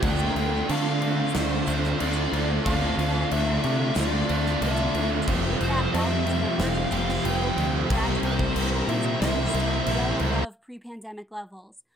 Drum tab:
CC |x-x-x-x-x-x-x-x-|x-x-x-x-x-x-x-x-|x-x-x-x-x-x-x-x-|x-x-x-x-x-x-x-x-|
SD |--------o--o----|--------o--o----|--------o--o----|--------o-------|
BD |o---------------|o---------------|o---------------|o--o------------|